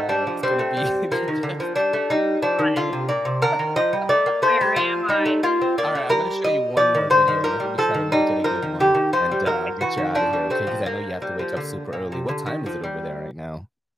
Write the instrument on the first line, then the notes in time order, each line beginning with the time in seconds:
lute
0.09 G3 D4
0.27 F3
0.43 G3 C4
0.59 A3
0.77 G3
1.12 F3 A#3
1.28 D#3
1.43 D3
1.60 F3
1.76 G3 D4
1.93 A3
2.10 G3 D#4
2.42 F3 D4
2.59 D#3
2.76 D3 F4
2.93 C3
3.09 A#2 D5
3.25 C3
3.42 D3 A#4
3.59 D#3
3.76 F3 D#5
3.93 G3
4.09 A3 D5
4.26 A#3
4.42 A3 C5
4.61 G3
4.76 F3 F4
5.09 G3 D#4
5.26 A3
5.43 A#3 F4
5.61 C4
5.78 A#3 D5
5.95 A3
6.09 G3 A#4
6.44 D#5
6.77 F3 D5
6.95 D#3
7.10 D3 C5
7.28 D#3
7.44 F3 A#4
7.60 G3
7.78 F3 A4
7.94 D#3
8.12 G3 D#4
8.44 F3 A#4
8.62 D#3
8.80 D3 G4
8.95 D#3
9.13 F3 C5
9.31 G3
9.46 F#3 A#4
9.81 E3 F#4
9.98 D#3
10.15 F3 D4
10.33 G3
10.50 A3 C4
10.67 F3
10.86 A#3
11.22 G3
11.39 F3
11.57 D3
11.93 A#2
12.12 C3
12.29 D3
12.46 D#3
12.66 F3
12.84 G3